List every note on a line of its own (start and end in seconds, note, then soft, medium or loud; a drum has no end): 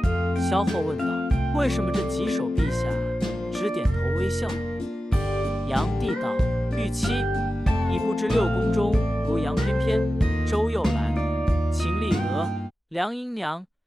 0.03 0.35 F2 medium
0.03 1.01 F2 medium
0.03 0.36 C3 medium
0.03 0.36 F3 medium
0.03 0.36 A3 medium
0.03 0.35 C4 medium
0.03 0.34 F4 medium
0.03 0.36 F5 medium
0.03 kick loud
0.03 closed hi-hat medium
0.35 0.67 F3 soft
0.35 0.68 A3 soft
0.35 0.68 C4 soft
0.35 0.67 F4 soft
0.35 0.65 G5 medium
0.35 closed hi-hat medium
0.67 0.99 F2 medium
0.67 0.99 C3 medium
0.67 0.99 F3 medium
0.67 0.99 A3 medium
0.67 0.98 C4 medium
0.67 0.97 F4 medium
0.67 0.77 G5 medium
0.67 snare loud
0.67 closed hi-hat medium
0.98 1.29 F3 soft
0.98 1.30 A3 soft
0.98 1.31 C4 medium
0.98 1.31 F4 medium
0.98 1.31 F5 medium
0.98 closed hi-hat medium
1.30 2.28 C2 medium
1.30 1.62 F3 medium
1.30 1.63 A3 medium
1.30 1.62 C4 medium
1.30 1.60 F4 medium
1.30 1.64 G5 medium
1.30 kick loud
1.30 closed hi-hat medium
1.61 1.93 F3 soft
1.61 1.94 A3 medium
1.61 1.95 C4 soft
1.61 1.94 F4 soft
1.61 2.23 D5 medium
1.61 closed hi-hat medium
1.94 2.26 F2 medium
1.94 2.26 C3 medium
1.94 2.26 F3 medium
1.94 2.26 A3 medium
1.94 2.25 C4 medium
1.94 2.24 F4 medium
1.94 snare medium
1.94 closed hi-hat medium
2.25 2.57 F3 soft
2.25 2.58 A3 medium
2.25 2.58 C4 soft
2.25 2.57 F4 medium
2.25 2.36 D5 medium
2.25 closed hi-hat medium
2.57 3.55 A#1 medium
2.57 2.89 A#2 medium
2.57 2.90 F3 medium
2.57 2.90 A#3 medium
2.57 2.89 D4 medium
2.57 2.87 F4 medium
2.57 3.57 C5 medium
2.57 kick loud
2.57 closed hi-hat medium
2.89 3.20 A#3 soft
2.89 3.21 D4 soft
2.89 3.21 F4 soft
2.89 closed hi-hat medium
3.20 3.53 A#2 medium
3.20 3.53 F3 medium
3.20 3.53 A#3 medium
3.20 3.53 D4 medium
3.20 3.52 F4 medium
3.20 snare loud
3.20 closed hi-hat medium
3.53 3.84 A#3 soft
3.53 3.85 D4 medium
3.53 3.85 F4 medium
3.53 3.87 D5 medium
3.53 closed hi-hat medium
3.84 4.82 F1 medium
3.84 4.16 F3 soft
3.84 4.17 A#3 medium
3.84 4.17 D4 medium
3.84 4.15 F4 medium
3.84 4.77 A#4 medium
3.84 kick loud
3.84 closed hi-hat medium
4.16 4.49 A#3 soft
4.16 4.49 D4 soft
4.16 4.48 F4 soft
4.16 closed hi-hat medium
4.48 4.80 A#2 medium
4.48 4.81 F3 medium
4.48 4.81 A#3 medium
4.48 4.80 D4 medium
4.48 4.79 F4 medium
4.48 snare loud
4.48 closed hi-hat medium
4.80 5.12 A#3 soft
4.80 5.12 D4 medium
4.80 5.12 F4 medium
4.80 closed hi-hat medium
5.12 5.74 G1 medium
5.12 5.44 G2 medium
5.12 5.44 D3 medium
5.12 5.44 G3 medium
5.12 5.44 A#3 medium
5.12 5.43 D4 medium
5.12 5.42 G4 medium
5.12 5.72 D5 medium
5.12 7.64 D5 medium
5.12 7.65 G5 medium
5.12 kick loud
5.12 crash loud
5.43 5.75 G3 soft
5.43 5.75 A#3 soft
5.43 5.76 D4 soft
5.43 5.75 G4 soft
5.43 closed hi-hat medium
5.75 6.05 A1 medium
5.75 6.07 G2 medium
5.75 6.07 D3 medium
5.75 6.08 G3 medium
5.75 6.08 A#3 medium
5.75 6.07 D4 medium
5.75 6.05 G4 medium
5.75 snare loud
5.75 closed hi-hat medium
6.07 6.38 G3 medium
6.07 6.39 A#3 medium
6.07 6.40 D4 medium
6.07 6.39 G4 medium
6.07 6.68 C5 medium
6.07 muted fingered electric bass stroke soft
6.39 7.01 A#1 medium
6.39 6.71 G3 medium
6.39 6.72 A#3 medium
6.39 6.71 D4 medium
6.39 6.70 G4 medium
6.39 kick loud
6.39 closed hi-hat medium
6.71 7.02 G3 soft
6.71 7.03 A#3 soft
6.71 7.03 D4 soft
6.71 7.03 G4 medium
6.71 6.81 D5 medium
7.02 7.65 G1 medium
7.02 7.34 G2 medium
7.02 7.35 D3 medium
7.02 7.35 G3 medium
7.02 7.35 A#3 medium
7.02 7.34 D4 medium
7.02 7.33 G4 medium
7.02 7.48 G5 medium
7.02 snare loud
7.02 closed hi-hat medium
7.34 7.67 G3 soft
7.34 7.67 A#3 soft
7.34 7.67 D4 medium
7.34 7.66 G4 medium
7.34 closed hi-hat soft
7.66 7.96 F1 medium
7.66 7.98 F2 medium
7.66 7.99 C3 medium
7.66 7.99 F3 medium
7.66 7.98 A3 medium
7.66 7.97 C4 medium
7.66 7.96 A4 medium
7.66 7.92 D5 medium
7.66 7.92 G5 medium
7.66 8.27 A5 loud
7.66 kick loud
7.66 closed hi-hat medium
7.92 10.18 C5 medium
7.92 10.19 F5 medium
7.97 8.30 F3 soft
7.97 8.30 A3 soft
7.97 8.30 C4 soft
7.97 8.30 A4 medium
7.97 muted fingered electric bass stroke soft
7.97 closed hi-hat medium
8.29 8.92 A#1 medium
8.29 8.62 F2 medium
8.29 8.62 C3 medium
8.29 8.62 F3 medium
8.29 8.63 A3 medium
8.29 8.61 C4 medium
8.29 8.60 A4 medium
8.29 8.96 F5 medium
8.29 snare loud
8.29 closed hi-hat medium
8.61 8.91 F3 soft
8.61 8.93 A3 soft
8.61 8.93 C4 medium
8.61 8.93 A4 medium
8.92 9.55 A1 medium
8.92 9.25 F3 medium
8.92 9.25 A3 medium
8.92 9.25 C4 medium
8.92 9.23 A4 medium
8.92 9.60 D5 medium
8.92 kick loud
8.92 closed hi-hat medium
9.25 9.56 F3 soft
9.25 9.57 A3 soft
9.25 9.57 C4 soft
9.25 9.57 A4 medium
9.56 10.19 C2 medium
9.56 9.89 F2 medium
9.56 9.89 C3 medium
9.56 9.89 F3 medium
9.56 9.89 A3 medium
9.56 9.88 C4 medium
9.56 9.87 A4 medium
9.56 10.02 C5 medium
9.56 snare loud
9.56 closed hi-hat medium
9.88 10.20 F3 soft
9.88 10.21 A3 soft
9.88 10.21 C4 medium
9.88 10.20 A4 medium
9.88 closed hi-hat medium
10.21 10.83 D#2 medium
10.21 10.52 D#3 medium
10.21 10.53 A#3 medium
10.21 10.53 D#4 medium
10.21 10.51 F4 medium
10.21 10.81 D#5 medium
10.21 kick loud
10.21 closed hi-hat medium
10.52 10.83 A#3 soft
10.52 10.84 D#4 soft
10.52 10.84 F4 soft
10.52 closed hi-hat medium
10.84 11.46 D2 medium
10.84 11.16 A#3 medium
10.84 12.71 D#4 medium
10.84 11.16 D#4 medium
10.84 11.14 F4 medium
10.84 12.71 F5 medium
10.84 snare loud
10.84 closed hi-hat medium
11.16 11.47 A#3 soft
11.16 11.48 D#4 medium
11.16 11.48 F4 medium
11.16 11.76 D5 medium
11.47 12.09 D#2 medium
11.47 11.79 D#3 medium
11.47 11.80 A#3 medium
11.47 11.80 D#4 medium
11.47 11.78 F4 medium
11.47 kick loud
11.47 closed hi-hat medium
11.79 12.10 A#3 soft
11.79 12.11 D#4 soft
11.79 12.11 F4 medium
11.79 12.09 D#5 medium
12.11 12.71 G2 medium
12.11 12.43 D#3 medium
12.11 12.43 A#3 medium
12.11 12.43 D#4 medium
12.11 12.41 F4 medium
12.11 12.55 G5 loud
12.11 snare loud
12.11 closed hi-hat medium
12.42 12.71 A#3 soft
12.42 12.71 D#4 medium
12.42 12.71 F4 medium
12.42 closed hi-hat medium